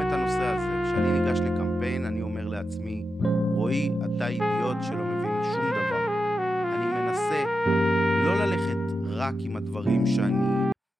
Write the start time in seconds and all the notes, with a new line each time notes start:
Already playing: C2 C3 F#3 D#4 F#4 A#4
0.58 F4
0.96 F2 F3 A3 D#4 C5
3.20 A#2 F3 G#3 C#4
3.25 C5
4.41 G#4
4.68 C4
4.92 F4
5.24 G#4
5.54 A#4
5.72 C5
5.92 A#4
6.08 G#4
6.38 F#4
6.64 F4
6.92 F#4
7.18 G#4
7.45 A#4
7.66 G2 F3 A#3 C#4 G4
9.85 C3 G3 A#3 C#4 E4
10.31 G4